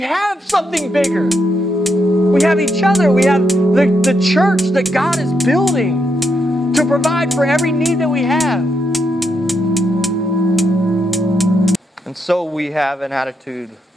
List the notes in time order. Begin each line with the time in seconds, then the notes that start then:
0.32 F#3 A3 E4 G#4
0.50 closed hi-hat
0.77 closed hi-hat
1.04 closed hi-hat
1.31 closed hi-hat
1.86 closed hi-hat
2.40 closed hi-hat
2.51 F#4
2.68 closed hi-hat
2.95 closed hi-hat
3.22 closed hi-hat
3.50 closed hi-hat
4.04 closed hi-hat
4.59 closed hi-hat
4.69 C#3 B3 E4
4.86 closed hi-hat
5.13 closed hi-hat
5.40 closed hi-hat
5.67 closed hi-hat
6.22 closed hi-hat
6.77 closed hi-hat
7.04 closed hi-hat
7.31 closed hi-hat
7.59 closed hi-hat
7.86 closed hi-hat
8.40 closed hi-hat
8.95 closed hi-hat
9.06 A2 F#3 G#3
9.22 closed hi-hat
9.49 closed hi-hat
9.77 closed hi-hat
10.04 closed hi-hat
10.58 closed hi-hat
11.13 closed hi-hat
11.40 closed hi-hat
11.68 closed hi-hat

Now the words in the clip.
have something bigger. We have each other. We have the, the church that God is building to provide for every need that we have. And so we have an attitude